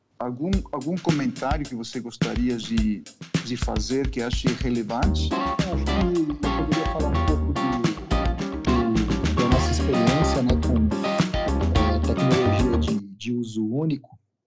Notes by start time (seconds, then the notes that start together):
0.53 kick, closed hi-hat
0.81 closed hi-hat
0.96 snare
1.09 snare, closed hi-hat
1.36 snare, closed hi-hat
1.51 kick
1.65 closed hi-hat
1.93 closed hi-hat
2.22 snare, closed hi-hat
2.36 kick
2.50 closed hi-hat
2.64 snare
2.77 kick, closed hi-hat
3.06 closed hi-hat
3.21 snare
3.34 snare, closed hi-hat
3.61 kick, closed hi-hat
3.76 kick
3.90 closed hi-hat
4.04 kick
4.19 closed hi-hat
4.33 kick
4.47 snare, closed hi-hat
4.61 kick
4.75 closed hi-hat
4.88 snare
5.03 D#2 D#3, kick, closed hi-hat
5.17 G3 C#4
5.31 F3 G3 C#4 F4 G4 C#5, closed hi-hat
5.45 C#2, snare
5.59 C#2 G3 C#4, muted clean electric guitar stroke, snare, closed hi-hat
5.72 C#2 D#3, muted clean electric guitar stroke
5.86 F3 G3 C#4 F4 G4 D#5, snare, closed hi-hat
6.01 muted clean electric guitar stroke, kick
6.15 muted clean electric guitar stroke, closed hi-hat
6.29 A#1, muted clean electric guitar stroke
6.43 A#1 F3 G3 C#4 F4 G4 C#5, closed hi-hat
6.59 muted clean electric guitar stroke
6.72 D#3 F4 G4 C#5, snare, closed hi-hat
6.86 kick
6.99 C#2 F3 G3 C#4, muted clean electric guitar stroke, closed hi-hat
7.12 E2 G3 C#4 F4 G4 C#5, snare
7.28 D#2 D#3, kick, closed hi-hat
7.42 G3 C#4
7.55 F3 G3 C#4 F4 G4 C#5, closed hi-hat
7.69 A#1, snare
7.84 D#3, muted clean electric guitar stroke, snare, closed hi-hat
7.97 A#1, muted clean electric guitar stroke
8.11 A#1 F3 G3 C#4 F4 G4 D#5, kick, closed hi-hat
8.25 G3 C#4, muted clean electric guitar stroke, kick
8.38 G3 C#4, muted clean electric guitar stroke, snare
8.52 C#2 D#3, muted clean electric guitar stroke
8.67 C#2 G3 C#4 F4 G4 C#5, snare
8.82 muted clean electric guitar stroke
8.95 A#1, muted clean electric guitar stroke, snare
9.08 F3 G3 C#4, muted clean electric guitar stroke, snare
9.23 D#2 D#3, snare
9.36 F3 G3 C#4 F4 G4 C#5, snare
9.51 D#2 D#3 F4 G4 C#5, kick, crash
9.66 muted clean electric guitar stroke
9.79 G3 C#4, muted clean electric guitar stroke, closed hi-hat
9.93 F#3 F4 G4 D#5, snare, closed hi-hat
10.06 C#2 F4 G4 D#5, snare, clap, closed hi-hat
10.20 C#2 F3 G3 C#4
10.35 muted clean electric guitar stroke, snare, closed hi-hat
10.49 D#2 D#3 A#3, muted clean electric guitar stroke, kick
10.63 D#2 D#3 G3, muted clean electric guitar stroke, closed hi-hat
10.76 muted clean electric guitar stroke
10.91 F3 G3 C#4, muted clean electric guitar stroke, open hi-hat
11.04 G3 C#4 F4 G4 D#5
11.18 D#3 F#3, muted clean electric guitar stroke, snare, clap, closed hi-hat
11.34 F4 G4 D#5, muted clean electric guitar stroke, kick
11.46 C#2 F3 G3 C#4, muted clean electric guitar stroke, closed hi-hat
11.61 E2 G3 C#4, muted clean electric guitar stroke, snare
11.74 D#2 D#3 F4 G4 C#5, kick, closed hi-hat
11.90 muted clean electric guitar stroke
12.02 G3 C#4, muted clean electric guitar stroke, closed hi-hat
12.17 F#3 F4 G4 D#5, snare, closed hi-hat
12.31 G2 G3 C#4 E4 F#4 D5, snare, clap, closed hi-hat
12.42 G2 D#3 G3 F4 G4 D#5
12.59 F3 G3 C#4, muted clean electric guitar stroke, kick, closed hi-hat
12.73 D#2 A#3, muted clean electric guitar stroke
12.87 D#3 G3 C#4, muted clean electric guitar stroke, closed hi-hat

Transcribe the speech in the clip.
Algum, algum comentário que você gostaria de, de fazer que ache relevante Acho que eu poderia falar um pouco do, do da nossa experiência né, com é, tecnologia de, de uso único.